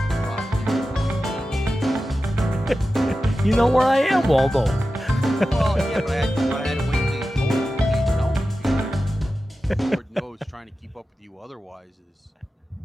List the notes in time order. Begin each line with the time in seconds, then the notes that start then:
Already playing: C5
0.10 A1 G3 B3 C#4 E4 C#5, kick, closed hi-hat, shaker
0.24 muted clean electric guitar stroke, closed hi-hat, shaker
0.38 G3 C5, muted fingered electric bass stroke, closed hi-hat
0.52 A2 A3, kick, closed hi-hat, shaker
0.67 G3 A3 B3 C#4 E4, snare, shaker
0.82 closed hi-hat, shaker
0.96 A1 C#5, muted clean electric guitar stroke, kick, snare, open hi-hat
1.10 G3, closed hi-hat, shaker
1.24 G3 B3 C#4 E4 A4, closed hi-hat, shaker
1.38 muted fingered electric bass stroke, muted clean electric guitar stroke, shaker
1.52 C#2 G4, closed hi-hat, shaker
1.67 A3 A4, kick, closed hi-hat, shaker
1.80 G3 B3 C#4 E4, snare, shaker
1.95 A3, shaker
2.10 C#2, muted clean electric guitar stroke, closed hi-hat
2.23 G#1 G3, closed hi-hat, shaker
2.38 A1 G3 A3 B3 C#4 E4, kick, closed hi-hat, shaker
2.52 muted clean electric guitar stroke, shaker
2.66 A1 G3, closed hi-hat
2.80 kick, closed hi-hat, shaker
2.95 G3 B3 C#4 E4, muted clean electric guitar stroke, snare, shaker
3.09 shaker
3.23 G1 A3, kick, open hi-hat
3.38 G3, closed hi-hat, shaker
3.51 A1 G3 B3 C#4 G4 C#5, kick, closed hi-hat, shaker
3.66 closed hi-hat, shaker
3.80 G3 D#5, closed hi-hat, shaker
3.94 C#5, closed hi-hat, shaker
4.08 G3 B3 C#4 E4, muted clean electric guitar stroke, snare, shaker
4.23 C2 A3, closed hi-hat, shaker
4.38 A#1 G3 G5, closed hi-hat
4.50 B1 E5, closed hi-hat, shaker
4.66 C2 G3 A#3 D4 E4, kick, closed hi-hat, shaker
4.79 muted clean electric guitar stroke, closed hi-hat, shaker
4.95 G3, muted fingered electric bass stroke, closed hi-hat
5.08 C3 A3 C5, kick, closed hi-hat, shaker
5.22 G3 A3 A#3 D4 G4, snare, shaker
5.36 shaker
5.51 D2 D5, muted clean electric guitar stroke, kick, snare, open hi-hat
5.65 G3, closed hi-hat, shaker
5.79 G3 A#3 D4 E4 A#4, closed hi-hat, shaker
5.93 muted fingered electric bass stroke, muted clean electric guitar stroke, closed hi-hat, shaker
6.07 E2, closed hi-hat, shaker
6.22 A3 C5, kick, closed hi-hat, shaker
6.36 G3 A#3 D4 E4, snare, shaker
6.51 A3, shaker
6.65 E2 A4, muted clean electric guitar stroke, closed hi-hat
6.79 B1 G3, closed hi-hat, shaker
6.93 C2 G3 A#3 C4 D4 G4 A#4, kick, closed hi-hat, shaker
7.08 muted clean electric guitar stroke, closed hi-hat, shaker
7.22 G3, muted fingered electric bass stroke, closed hi-hat
7.36 C3 G4, kick, closed hi-hat, shaker
7.50 G3 A#3 D4 E4, muted clean electric guitar stroke, snare, shaker
7.65 closed hi-hat, shaker
7.78 C2 A3 E5, kick, open hi-hat
7.94 G3, closed hi-hat, shaker
8.06 D2 G3 A#3 D4 E4, kick, closed hi-hat, shaker
8.21 closed hi-hat, shaker
8.35 G3, kick, closed hi-hat, shaker
8.50 closed hi-hat, shaker
8.64 G1 G3 A#3 D4 E4, muted clean electric guitar stroke, snare, shaker
8.78 A3, closed hi-hat, shaker
8.93 G1 G3, closed hi-hat
9.07 G#1, closed hi-hat, shaker
9.21 kick, closed hi-hat
9.35 closed hi-hat
9.50 closed hi-hat
9.64 kick, closed hi-hat
9.79 snare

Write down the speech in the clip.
Your pro- your point being is You know where I am, Waldo. well, yeah, but I had to, but I had to wait till you told till you tell me because I Lord knows trying to keep up with you otherwise is